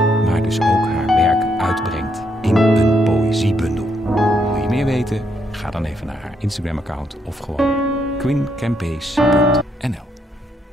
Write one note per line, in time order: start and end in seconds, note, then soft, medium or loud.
0.00 2.42 A2 soft
0.00 2.46 A3 soft
0.00 2.48 C#4 soft
0.00 2.50 E4 soft
0.00 2.54 G#4 soft
0.00 0.65 A5 medium
0.61 1.09 G#5 medium
1.09 2.58 F#5 medium
1.60 4.17 A5 soft
1.60 4.19 C#6 soft
1.65 4.20 E6 soft
1.70 4.22 G#6 soft
2.44 4.09 A2 soft
2.48 4.11 A3 soft
2.48 4.12 C#4 soft
2.48 4.13 E4 soft
2.56 4.15 G#4 soft
2.56 4.19 E5 medium
4.06 9.07 G#2 soft
4.06 9.09 B3 soft
4.12 9.10 D#4 soft
4.12 9.12 F4 soft
4.17 9.13 G#4 soft
4.17 8.68 G#5 medium
7.59 9.18 C#4 medium
9.17 9.62 B1 medium
9.17 9.62 D4 loud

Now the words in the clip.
maar dus ook haar werk uitbrengt in een poëziebundel. Wil je meer weten? Ga dan even naar haar Instagram-account of gewoon quincampees.nl.